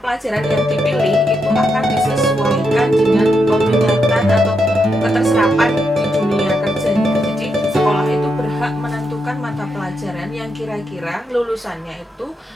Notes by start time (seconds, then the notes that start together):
0.36 D3
0.44 D5
0.50 D5
0.57 D5
0.71 D5
0.78 D5
0.85 D5
0.92 F#4
0.99 E5
1.06 E5
1.13 E5
1.27 E5
1.34 E5
1.42 E5
1.50 A3
1.55 F#5
1.63 F#5
1.69 F#5
1.83 F#5
1.90 F#5
1.97 F#5
2.04 C#3
2.10 C#5
2.18 C#5
2.23 C#5
2.38 C#5
2.45 C#5
2.51 C#5
2.57 E4
2.64 A4
2.71 A4
2.79 A4
2.92 A4
2.99 A4
3.05 A4
3.12 A3
3.19 A4
3.26 A4
3.33 A4
3.47 A4
3.52 A4
3.60 A4
3.66 B2
3.73 D5
3.81 D5
3.88 D5
4.03 D5
4.09 D5
4.16 D5
4.22 G2
4.29 E5
4.37 E5
4.45 E5
4.58 E5
4.67 E5
4.75 E5
4.84 A2
4.92 D5
5.01 D5
5.09 D5
5.25 C#5
5.34 C#5
5.43 C#5
5.51 D3
5.60 D5
5.69 D5
5.77 D5
5.96 D5
6.04 D5
6.14 D5
6.22 F#4
6.31 D5
6.39 D5
6.49 D5
6.67 D5
6.76 D5
6.86 D5
6.95 A3
7.05 D5
7.15 D5
7.23 D5
7.44 D5
7.54 D5
7.64 D5
7.74 D3 F#4 A4 D5 F#5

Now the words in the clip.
pelajaran yang dipilih itu akan disesuaikan dengan peminatan atau keterserapan di dunia kerjanya. Jadi sekolah itu berhak menentukan mata pelajaran yang kira-kira lulusannya itu